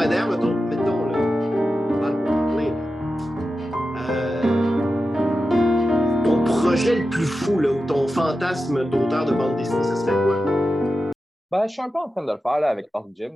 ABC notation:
X:1
M:6/8
L:1/8
Q:3/8=53
K:Bb
V:1 name="Upright piano"
[B,D] [DF] [EG] [DA] [EG] [B,D] | [B,E]4 c' c | [G,B,] [B,D] [CE] [B,F] [CE] [G,B,] | [A,C]4 z2 |
[DF] [FA] [GB] [G=B] [FA] z |]
V:2 name="Upright piano" clef=bass
B,, F, B,, B,, G, B,, | E,, B,, E, F,, C, F,, | G,, B,, G, E,, B,, E, | F,, C, F, C, F, C, |
B,, F, B,, G,, D, =B, |]